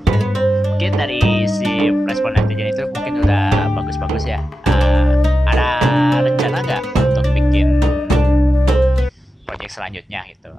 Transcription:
0.07 0.98 G2 medium
0.07 0.14 B3 medium
0.07 0.20 B4 medium
0.07 frame drum medium
0.07 darbuka dum medium
0.13 0.20 G#3 medium
0.21 0.36 B3 medium
0.21 0.37 B4 medium
0.35 0.64 C4 medium
0.35 0.41 D5 medium
0.40 0.65 C5 medium
0.64 1.20 D4 medium
0.64 0.72 D5 medium
0.70 0.79 D#5 medium
0.78 1.23 D5 medium
0.93 darbuka tek medium
0.93 frame drum medium
1.21 2.13 G3 medium
1.21 1.65 D#4 medium
1.21 1.67 D#5 medium
1.21 darbuka dum medium
1.21 frame drum medium
1.36 darbuka ka soft
1.65 2.09 D4 medium
1.65 2.08 D5 medium
1.78 darbuka tek medium
1.78 frame drum medium
2.07 2.97 C4 medium
2.07 2.90 C5 medium
2.07 darbuka ka soft
2.36 3.05 G3 medium
2.36 darbuka dum medium
2.36 frame drum medium
2.65 darbuka ka soft
2.79 darbuka ka soft
2.94 3.51 D4 medium
2.94 3.03 D5 medium
2.94 darbuka ka soft
3.02 3.10 D#5 medium
3.08 3.39 D5 medium
3.08 darbuka ka soft
3.23 3.46 G2 medium
3.23 darbuka tek medium
3.23 frame drum medium
3.37 3.53 F5 medium
3.51 4.43 D2 medium
3.51 4.34 G4 medium
3.51 4.37 G5 medium
3.51 darbuka dum medium
3.51 frame drum medium
3.67 darbuka ka soft
4.09 darbuka tek soft
4.09 frame drum medium
4.24 darbuka ka medium
4.38 darbuka tek medium
4.52 darbuka ka medium
4.66 5.57 C2 medium
4.66 4.72 D4 medium
4.66 4.80 D5 medium
4.66 riq medium
4.66 frame drum medium
4.72 4.80 C4 medium
4.80 5.24 D4 medium
4.80 5.26 D5 medium
4.80 riq soft
4.95 riq soft
5.24 5.82 D#4 medium
5.24 5.81 D#5 medium
5.24 riq soft
5.52 riq soft
5.52 frame drum medium
5.81 6.72 C3 medium
5.81 6.09 D4 medium
5.81 6.41 D5 medium
5.81 5.86 D#5 medium
5.81 riq medium
5.81 frame drum medium
5.96 riq soft
6.12 6.37 C4 medium
6.39 6.47 B3 medium
6.39 6.47 B4 medium
6.39 riq soft
6.39 frame drum medium
6.46 6.55 B3 medium
6.46 6.54 G#4 medium
6.52 6.94 B4 medium
6.52 riq soft
6.56 6.62 B3 medium
6.64 6.69 B3 medium
6.68 6.75 B3 medium
6.68 riq soft
6.76 6.82 B3 medium
6.84 6.91 B3 medium
6.95 7.86 C2 medium
6.95 7.24 C4 medium
6.95 7.26 C5 medium
6.95 riq medium
6.95 frame drum medium
7.11 riq soft
7.24 7.81 D4 medium
7.24 7.60 D5 medium
7.24 riq soft
7.53 riq soft
7.60 7.67 D#5 medium
7.67 8.09 D5 medium
7.67 7.72 D#5 medium
7.82 8.11 D#4 medium
7.82 riq soft
7.82 frame drum medium
8.09 9.01 C2 medium
8.09 8.68 D4 medium
8.09 8.50 D5 medium
8.09 riq medium
8.09 frame drum medium
8.25 riq soft
8.53 8.70 D5 medium
8.67 8.97 C4 medium
8.67 8.98 C5 medium
8.67 riq medium
8.67 frame drum medium
8.82 riq soft
8.96 9.10 B3 medium
8.96 9.10 B4 medium
8.96 riq soft

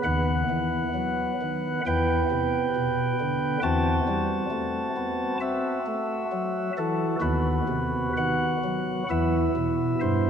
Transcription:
0.04 0.44 D#2 medium
0.04 0.43 D#3 medium
0.04 1.81 B3 medium
0.04 1.81 B4 medium
0.04 1.81 F#5 loud
0.49 0.88 E3 medium
0.94 1.33 F#3 medium
1.41 1.80 D#3 medium
1.86 2.24 E2 medium
1.86 2.25 E3 medium
1.86 3.60 B3 medium
1.86 3.60 B4 medium
1.86 3.59 G5 loud
2.31 2.68 C3 medium
2.75 3.13 B2 medium
3.20 3.57 D3 medium
3.63 4.01 E2 medium
3.63 4.01 E3 medium
3.63 5.38 C4 medium
3.63 7.18 F#4 medium
3.63 5.38 A5 loud
4.08 4.45 G3 medium
4.50 4.89 A3 medium
4.96 5.35 B3 medium
5.40 5.79 C4 medium
5.40 6.73 E5 loud
5.86 6.25 A3 medium
6.32 6.70 F#3 medium
6.78 7.16 E3 medium
6.78 7.16 A4 loud
7.21 7.61 D#2 medium
7.21 7.61 D#3 medium
7.21 9.04 B3 medium
7.21 9.04 F#4 medium
7.21 8.13 B4 loud
7.68 8.09 C3 medium
8.17 8.56 D#3 medium
8.17 9.07 F#5 loud
8.64 9.03 F#3 medium
9.09 9.49 E2 medium
9.09 9.49 E3 medium
9.09 10.30 B3 medium
9.09 10.30 E4 medium
9.09 9.99 E5 loud
9.56 9.95 B2 medium
10.01 10.30 G2 medium
10.01 10.30 C5 loud

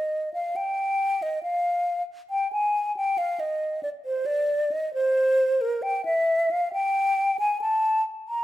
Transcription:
0.00 0.32 D#5 medium
0.34 0.58 F5 medium
0.56 1.24 G5 medium
1.22 1.42 D#5 medium
1.43 2.03 F5 medium
2.30 2.51 G5 medium
2.52 2.96 G#5 medium
2.97 3.20 G5 medium
3.18 3.41 F5 medium
3.40 3.83 D#5 medium
3.83 3.89 D5 medium
4.05 4.27 C5 medium
4.26 4.73 D5 medium
4.71 4.93 D#5 medium
4.94 5.63 C5 medium
5.61 5.84 A#4 medium
5.82 6.05 G5 medium
6.05 6.52 E5 medium
6.51 6.73 F5 medium
6.73 7.37 G5 medium
7.39 7.60 G#5 medium
7.61 8.02 A5 medium
8.29 8.43 A#5 medium

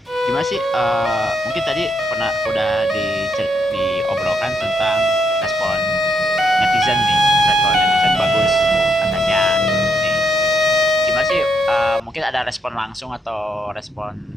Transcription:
0.08 0.52 B4 soft
0.57 1.04 C#5 soft
1.05 1.52 D#5 soft
1.51 1.98 E5 soft
1.99 2.43 D#5 soft
2.46 2.88 C#5 soft
2.90 3.32 D#5 soft
3.33 3.73 C#5 soft
3.74 4.15 C#5 soft
4.18 4.59 D#5 soft
4.60 5.47 E5 soft
5.47 6.36 D#5 medium
6.38 6.82 F#5 soft
6.82 7.72 G#5 medium
7.74 8.19 F#5 medium
8.20 9.13 E5 medium
9.15 9.65 E5 medium
9.68 11.30 D#5 medium
11.29 12.00 C#5 soft

